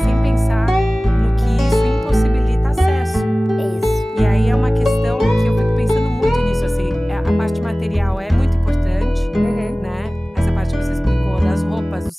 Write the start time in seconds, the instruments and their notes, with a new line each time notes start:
Already playing: steel-string acoustic guitar E3 G3 E4
0.01 upright bass A1, steel-string acoustic guitar A2 C#4
0.68 steel-string acoustic guitar G4
1.04 upright bass A1, steel-string acoustic guitar E3 G3
1.42 steel-string acoustic guitar B3
1.58 steel-string acoustic guitar C#4
1.72 steel-string acoustic guitar A4
2.09 upright bass A1, steel-string acoustic guitar A2 G4
2.77 upright bass E2, steel-string acoustic guitar G4
3.14 upright bass A2, steel-string acoustic guitar A3
3.49 steel-string acoustic guitar G4
3.83 upright bass A1, steel-string acoustic guitar A4
4.17 upright bass A1, steel-string acoustic guitar A2
4.53 steel-string acoustic guitar C#4
4.86 steel-string acoustic guitar C#5
5.20 upright bass A1, steel-string acoustic guitar A3 B4
5.57 steel-string acoustic guitar G4
5.89 steel-string acoustic guitar A4
6.22 upright bass E1, steel-string acoustic guitar E2 B4
6.62 steel-string acoustic guitar D4
6.91 upright bass B1, steel-string acoustic guitar E4
7.25 upright bass E2, steel-string acoustic guitar G#3
7.63 steel-string acoustic guitar E4
7.94 upright bass E1
8.30 upright bass E1, steel-string acoustic guitar E2 E4
8.68 steel-string acoustic guitar D4
9.01 steel-string acoustic guitar B4
9.33 upright bass E1, steel-string acoustic guitar G#3
10.05 steel-string acoustic guitar B4
10.37 upright bass E1, steel-string acoustic guitar E2 E4
10.73 steel-string acoustic guitar D4
11.04 upright bass B1, steel-string acoustic guitar B4
11.38 upright bass E2, steel-string acoustic guitar G#3 D4
11.77 steel-string acoustic guitar E4
12.05 upright bass E1